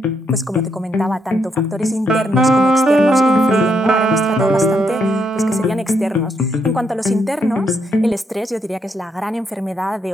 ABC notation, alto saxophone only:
X:1
M:4/4
L:1/16
Q:"Swing 16ths" 1/4=118
K:Dm
V:1 name="Alto saxophone"
z16 | A,2 C4 D2 C3 A,3 A,2- | A,2 G,4 A,6 z4 | z16 |]